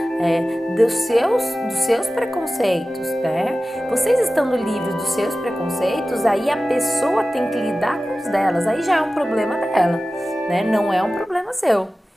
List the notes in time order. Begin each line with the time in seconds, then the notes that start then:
Already playing: E4 G5
0.09 C3 E4 A5
0.60 E4 A5
1.09 C3 C4 E5 G5
1.54 C4 G5
1.97 C3 C4 D5 E5 G5
2.40 C4 F5 G5
2.85 C3 C4 C5 G5
3.29 C4 G5 A5
3.71 E2 C4 C5 G5
4.15 C4 G5
4.58 E2 C4 G4 G5 B5
5.02 C4 G5 C6
5.46 E2 C4 G5 A5
5.96 C4 G5
6.07 A4
6.17 G4
6.27 F4
6.37 G4
6.45 B2 D4 E5 G#5
6.92 D4 G#5
7.35 B2 D4 D5 G#5
7.78 D4 G#5
7.88 E5
7.98 D5
8.06 C5
8.15 D5
8.23 B2 D4 B4 E5 G#5
8.72 D4 G#5
9.22 C3 E4 E5 A5
9.68 E4 G5 A5
10.12 C3 E4 D5 A5
10.56 E4 A5
11.01 C3 E4 C5 A5